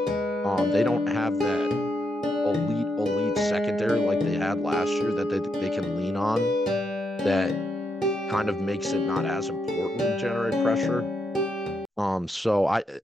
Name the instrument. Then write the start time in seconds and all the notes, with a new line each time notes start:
steel-string acoustic guitar
Already playing: B4
0.07 E2 G#3
0.58 D4
0.87 E3
1.40 G#4
1.71 B2
2.23 D4
2.54 E3
3.06 B4
3.36 E2 G#3
3.89 D4
4.21 E3
4.72 G#4
5.00 B2
5.54 D4
5.83 E3
6.36 B4
6.66 A2 G3
7.19 C#4
7.49 E3
8.02 G4
8.33 E2
8.85 C#4
9.16 E3
9.68 A4
9.99 A2 G3
10.52 C#4
10.83 E3
11.35 G4
11.66 E2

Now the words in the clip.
um, they don't have that elite elite secondary like they had last year that they they can lean on. That kind of makes it not as important to generate pressure. Um, so I